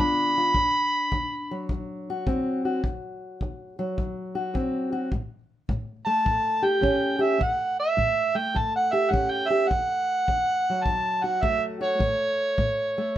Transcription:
Already playing: steel-string acoustic guitar D3 B3 F4
0.00 steel-string acoustic guitar G2 D4, harmonica B5
0.38 steel-string acoustic guitar F4
0.55 steel-string acoustic guitar D2, kick
1.12 steel-string acoustic guitar D2, kick
1.51 steel-string acoustic guitar F#3
1.69 steel-string acoustic guitar D2, kick
2.10 steel-string acoustic guitar F#4
2.27 steel-string acoustic guitar D2 C4, kick
2.65 steel-string acoustic guitar F#4
2.84 steel-string acoustic guitar D2, kick
3.41 steel-string acoustic guitar D2, kick
3.79 steel-string acoustic guitar F#3
3.97 steel-string acoustic guitar D2, kick
4.35 steel-string acoustic guitar F#4
4.54 steel-string acoustic guitar D2 C4, kick
4.92 steel-string acoustic guitar F#4
5.12 steel-string acoustic guitar A2, kick
5.69 steel-string acoustic guitar A2, kick
6.05 steel-string acoustic guitar A3, harmonica A5
6.25 steel-string acoustic guitar A2, kick
6.62 steel-string acoustic guitar G4, harmonica G5
6.81 steel-string acoustic guitar A2 C#4, kick
7.19 steel-string acoustic guitar G4, harmonica E5
7.38 steel-string acoustic guitar A2, harmonica F#5, kick
7.80 harmonica E5
7.97 steel-string acoustic guitar A2, kick
8.35 steel-string acoustic guitar A3, harmonica G5
8.54 steel-string acoustic guitar A2, harmonica A5, kick
8.76 harmonica F#5
8.93 steel-string acoustic guitar G4, harmonica E5
9.11 steel-string acoustic guitar A2 C#4, harmonica F#5, kick
9.31 harmonica G5
9.49 steel-string acoustic guitar G4, harmonica E5
9.68 steel-string acoustic guitar D2, harmonica F#5, kick
10.28 steel-string acoustic guitar D2, kick
10.70 steel-string acoustic guitar F#3
10.84 steel-string acoustic guitar D2, harmonica A5, kick
11.23 steel-string acoustic guitar F#4, harmonica F#5
11.42 steel-string acoustic guitar D2 A3, harmonica E5, kick
11.81 steel-string acoustic guitar F#4, harmonica C#5
11.99 steel-string acoustic guitar A2, kick
12.58 steel-string acoustic guitar A2, kick
12.98 steel-string acoustic guitar A3

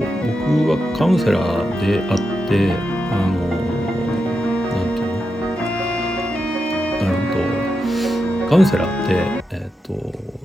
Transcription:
Already playing: grand piano G#2 G#3 F#4 D#5, cello C#4, violin C#5
0.04 grand piano F#4 D#5
0.21 cello B3, violin B4
0.41 grand piano F#4 D#5
0.60 grand piano D#3
0.80 grand piano F#4 D#5
0.97 grand piano D#2, cello A#3, violin A#4
1.18 grand piano F4 D#5
1.36 grand piano G3
1.55 grand piano F4 D#5
1.72 cello G3, violin G4
1.92 grand piano F4 D#5
2.11 grand piano A#2
2.30 grand piano F4 D#5
2.49 grand piano C#2, cello F3, violin F4
2.69 grand piano F4 F5
2.90 grand piano A#3
3.11 grand piano F4 F5
3.28 cello A#3, violin A#4
3.51 grand piano F4 F5
3.69 grand piano C#3
3.88 grand piano F4 F5
4.08 grand piano B1
4.25 grand piano F#4 D#5
4.44 grand piano A#3
4.64 grand piano F#4 D#5
5.02 grand piano F#4 D#5
5.20 grand piano F#2
5.41 grand piano F#4 D#5
5.59 grand piano A#1, cello F4, violin F5
5.79 grand piano F#4 C#5
5.98 grand piano A#3
6.16 grand piano F#4 C#5
6.33 cello D#4, violin D#5
6.54 grand piano F#4 C#5
6.72 grand piano F2
6.91 grand piano F#4 C#5
7.08 grand piano A#1, cello C#4, violin C#5
7.29 grand piano F#4 C#5
7.48 grand piano A#3
7.67 grand piano F#4 C#5
7.84 cello A#3, violin A#4
8.03 grand piano F#4 C#5
8.23 grand piano F2
8.40 grand piano F#4 C#5
8.57 grand piano C#2, cello G#3, violin G#4
8.80 grand piano F4 C#5
8.99 grand piano G#3
9.19 grand piano F4 C#5
9.34 cello C#4, violin C#5

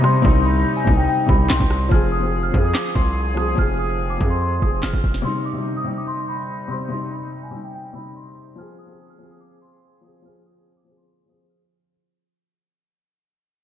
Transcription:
Already playing: 808-style bass C3, woodwind section C3 G3 D#4, grand piano G3 D#4
0.00 grand piano C3 G3, celesta C6, cross-stick
0.06 grand piano C4
0.22 808-style bass C2, grand piano C3 G3, celesta C6, kick
0.27 grand piano D#4
0.45 celesta B5
0.77 celesta G#5
0.84 808-style bass C2, grand piano C3 G3, kick
0.90 grand piano D#4
0.97 celesta G5
1.08 celesta G5
1.26 808-style bass C2, grand piano C3 G3, celesta B5, kick
1.32 grand piano D#4
1.50 808-style bass B1, celesta C6, snare, clap
1.60 808-style bass C2, kick
1.70 cross-stick
1.89 808-style bass F1, grand piano F3 C4, woodwind section F3 C4 G#4, celesta F6, kick
1.94 grand piano G#4
2.12 celesta D#6
2.20 grand piano F3 C4
2.25 grand piano G#4
2.43 celesta F6
2.52 808-style bass F2, grand piano F3 C4, kick
2.57 grand piano G#4
2.64 celesta D#6
2.74 celesta D6, snare, clap
2.95 808-style bass C2, celesta C6, kick
3.34 grand piano F3 C4, celesta D#6, cross-stick
3.40 grand piano G#4
3.55 808-style bass F1, grand piano F3 C4, celesta F6, kick
3.61 grand piano G#4
3.79 celesta D#6
4.10 celesta D6
4.18 808-style bass F2, grand piano F3 C4, kick
4.23 grand piano G#4
4.30 celesta C6
4.41 celesta C6
4.59 808-style bass F1, grand piano F3 C4, celesta D#6, kick
4.65 grand piano G#4
4.83 808-style bass F1, celesta F6, snare, clap
4.93 808-style bass F1, kick
5.04 808-style bass F1, kick
5.14 snare
5.22 grand piano C3 G3, woodwind section C3 G3 D#4, celesta C6
5.27 grand piano D#4
5.45 celesta D6
5.53 grand piano C3 G3
5.59 grand piano D#4
5.77 celesta D#6
5.84 grand piano C3 G3
5.90 grand piano D#4
5.98 celesta D6
6.08 celesta C6
6.29 celesta B5
6.68 grand piano C3 G3, celesta C6
6.73 grand piano C4
6.88 grand piano C3 G3, celesta C6
6.94 grand piano D#4
7.43 celesta G#5
7.51 grand piano C3 G3
7.56 grand piano D#4
7.64 celesta G5
7.75 celesta G5
7.93 grand piano C3 G3, celesta B5
7.98 grand piano D#4
8.16 celesta C6
8.56 grand piano F3 C4, woodwind section F3 C4 G#4, celesta F6
8.61 grand piano G#4
8.79 celesta D#6
8.86 grand piano F3 C4
8.92 grand piano G#4
9.10 celesta F6
9.18 grand piano F3 C4
9.24 grand piano G#4
9.31 celesta D#6
9.41 celesta D6
9.62 celesta C6
10.01 grand piano F3 C4, celesta D#6
10.07 grand piano G#4
10.22 grand piano F3 C4, celesta F6
10.27 grand piano G#4
10.46 celesta D#6
10.77 celesta D6
10.84 grand piano F3 C4
10.90 grand piano G#4
10.97 celesta C6
11.08 celesta C6
11.26 grand piano F3 C4, celesta D#6
11.31 grand piano G#4
11.50 celesta F6

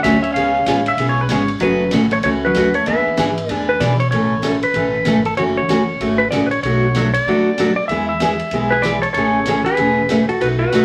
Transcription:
0.03 upright bass D2, steel-string acoustic guitar D3 F#3 A3 C#4 F#4, hollow-body jazz guitar C#4, electric slide guitar E5, kick, snare, hi-hat pedal, ride
0.22 hollow-body jazz guitar C#4, electric slide guitar E5, ride
0.32 upright bass C#2, steel-string acoustic guitar C#3 G#3, hollow-body jazz guitar C#4, electric slide guitar F5, kick, ride
0.36 steel-string acoustic guitar B3 F4 G#4
0.66 upright bass A1, steel-string acoustic guitar C#3 G#3 B3 F4 G#4, kick, snare, hi-hat pedal, ride
0.86 pedal steel guitar E5, ride
0.97 upright bass B1, steel-string acoustic guitar C#3 G#3 B3 F4 G#4, kick, ride
1.09 pedal steel guitar C#5
1.21 pedal steel guitar B4
1.29 upright bass G#1, steel-string acoustic guitar C#3 G#3 B3 F4 G#4, pedal steel guitar C#5, kick, snare, hi-hat pedal, ride
1.48 ride
1.60 upright bass F#1, steel-string acoustic guitar C#3 E3 A3 C#4 F#4, hollow-body jazz guitar F#3, electric slide guitar B4, kick, ride
1.91 upright bass A1, steel-string acoustic guitar C#3 E3 A3 C#4 F#4, kick, snare, hi-hat pedal, ride
2.11 hollow-body jazz guitar A3, electric slide guitar C#5, ride
2.23 upright bass C#2, steel-string acoustic guitar C#3 E3 A3 C#4 F#4, hollow-body jazz guitar A3, electric slide guitar C#5, kick, ride
2.45 hollow-body jazz guitar F#3, electric slide guitar B4
2.54 upright bass D2, steel-string acoustic guitar C#3 E3 A3 C#4 F#4, kick, snare, hi-hat pedal, ride
2.74 hollow-body jazz guitar A3, electric slide guitar C#5, ride
2.86 upright bass E2, steel-string acoustic guitar E3 B3 D4 G#4, hollow-body jazz guitar B3, electric slide guitar E5, kick, ride
3.06 muted upright bass stroke
3.17 upright bass G#2, steel-string acoustic guitar E3 B3 D4 G#4, kick, snare, hi-hat pedal, ride
3.38 ride
3.49 upright bass E2, steel-string acoustic guitar E3 B3 D4 G#4, hollow-body jazz guitar A3, electric slide guitar D5, kick, ride
3.69 electric slide guitar B4
3.80 upright bass B2, steel-string acoustic guitar E3 B3 D4 G#4, electric slide guitar D5, kick, snare, hi-hat pedal, ride
4.00 electric slide guitar C#5, ride
4.11 upright bass A1, steel-string acoustic guitar B2 E3 A3 C#4 A4, electric slide guitar C#5, kick, ride
4.42 steel-string acoustic guitar B2 E3 A3 C#4 A4, kick, snare, hi-hat pedal, ride
4.63 electric slide guitar B4, ride
4.74 upright bass A1, steel-string acoustic guitar B2 E3 A3 C#4 A4, kick, ride
5.05 upright bass G#1, steel-string acoustic guitar B2 E3 A3 C#4 A4, kick, snare, hi-hat pedal, ride
5.25 electric slide guitar A4, ride
5.37 upright bass F#1, steel-string acoustic guitar C#3 E3 A3 C#4 F#4, electric slide guitar C#5, kick, ride
5.57 electric slide guitar C#5
5.68 upright bass F#1, steel-string acoustic guitar C#3 E3 A3 C#4 F#4, kick, snare, hi-hat pedal, ride
6.00 upright bass G#1, steel-string acoustic guitar C#3 E3 A3 C#4 F#4, kick, ride
6.18 electric slide guitar B4
6.31 upright bass A1, steel-string acoustic guitar C#3 E3 A3 C#4 F#4, electric slide guitar D5, kick, snare, hi-hat pedal, ride
6.46 electric slide guitar B4
6.51 electric slide guitar C#5, ride
6.63 upright bass B1, steel-string acoustic guitar B2 F#3 A3 D4 F#4, electric slide guitar C#5, kick, ride
6.95 steel-string acoustic guitar B2 F#3 A3 D4 F#4, kick, snare, hi-hat pedal, ride
7.14 electric slide guitar C#5, ride
7.25 upright bass F#1, steel-string acoustic guitar B2 F#3 A3 D4, electric slide guitar D5, kick
7.29 steel-string acoustic guitar F#4
7.58 steel-string acoustic guitar B2 F#3 A3 D4 F#4, kick, snare, hi-hat pedal, ride
7.76 electric slide guitar D5
7.88 upright bass E2, steel-string acoustic guitar E3 G#3 B3 E4 G#4, electric slide guitar E5, kick, ride
8.09 electric slide guitar E5
8.20 steel-string acoustic guitar E3 G#3 B3 E4 G#4, kick, snare, hi-hat pedal, ride
8.39 ride
8.51 upright bass B1, steel-string acoustic guitar E3 G#3 B3 E4 G#4, kick, ride
8.71 hollow-body jazz guitar G#4, electric slide guitar B4
8.82 steel-string acoustic guitar E3 G#3 B3 E4 G#4, hollow-body jazz guitar B4, electric slide guitar D5, kick, snare, hi-hat pedal, ride
9.02 hollow-body jazz guitar A4, electric slide guitar C#5, ride
9.13 upright bass A1, steel-string acoustic guitar C#3, hollow-body jazz guitar A4, electric slide guitar C#5, kick, ride
9.17 steel-string acoustic guitar E3 A3 C#4 G#4
9.45 steel-string acoustic guitar C#3 E3 A3 C#4 G#4, kick, snare, hi-hat pedal, ride
9.65 hollow-body jazz guitar G#4, electric slide guitar B4, ride
9.77 upright bass E1, steel-string acoustic guitar C#3 E3 A3 C#4 G#4, kick, ride
10.09 steel-string acoustic guitar C#3 E3 A3 C#4 G#4, kick, snare, hi-hat pedal, ride
10.29 hollow-body jazz guitar F#4, electric slide guitar A4, ride
10.41 upright bass B1, steel-string acoustic guitar B2 F#3 A3 D#4 F#4, hollow-body jazz guitar F#4, electric slide guitar B4, kick, ride
10.59 hollow-body jazz guitar F#4, electric slide guitar B4
10.72 upright bass B1, steel-string acoustic guitar B2 F#3 A3 D#4 F#4, kick, snare, hi-hat pedal, ride

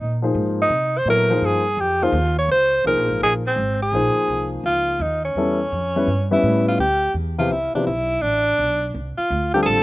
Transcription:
Already playing: tenor saxophone D#4
0.00 upright bass A#2
0.22 upright piano F3 A#3 D#4 G#4 C5
0.35 upright bass G#2
0.61 tenor saxophone D#4
0.70 upright bass C3
0.98 tenor saxophone C5
1.05 upright bass A#2, upright piano F#3 B3 E4 A4 C#5
1.10 tenor saxophone A#4
1.30 upright piano F3 A#3 D#4 G#4 C5
1.42 upright bass G2, tenor saxophone G#4
1.77 upright bass F2, tenor saxophone G4
2.02 upright piano F3 A#3 D#4 G#4 C5, tenor saxophone F4
2.12 upright bass D#2
2.39 tenor saxophone C#5
2.49 upright bass C#2, tenor saxophone C5
2.84 upright bass C2, upright piano F3 A#3 D#4 G#4 C5, tenor saxophone A#4
2.97 upright bass A#1
3.09 upright bass G#1
3.21 upright bass A#1, tenor saxophone G#4
3.47 tenor saxophone C4
3.56 upright bass G#1
3.82 tenor saxophone G#4
3.92 upright bass A#1, upright piano F3 A#3 D#4 G#4 C5
4.15 muted upright bass stroke
4.28 upright bass C2
4.64 upright bass C#2, tenor saxophone F4
4.99 upright bass D#2, tenor saxophone D#4
5.25 tenor saxophone C#4
5.35 upright bass E2, upright piano G3 B3 C#4 E4 A4
5.72 upright bass F2
5.96 upright piano G3 B3 C#4 E4 B4
6.07 upright bass G2
6.31 upright piano G3 B3 C#4 E4 B4, tenor saxophone E4
6.43 upright bass A2
6.68 tenor saxophone F4
6.79 upright bass D2, tenor saxophone G4
7.14 upright bass E2
7.38 upright piano C3 F3 B3 E4 G4, tenor saxophone F4
7.51 upright bass C2, tenor saxophone E4
7.74 upright piano C3 F3 B3 E4 G4, tenor saxophone D4, muted upright bass stroke
7.87 upright bass B1, tenor saxophone E4
8.22 upright bass A1, tenor saxophone D4
8.58 upright bass B1
8.94 upright bass C2
9.18 tenor saxophone F4, muted upright bass stroke
9.30 upright bass D2
9.54 upright piano D3 G3 C4 F4 A4, tenor saxophone G4
9.63 upright bass A1, tenor saxophone G#4 A4

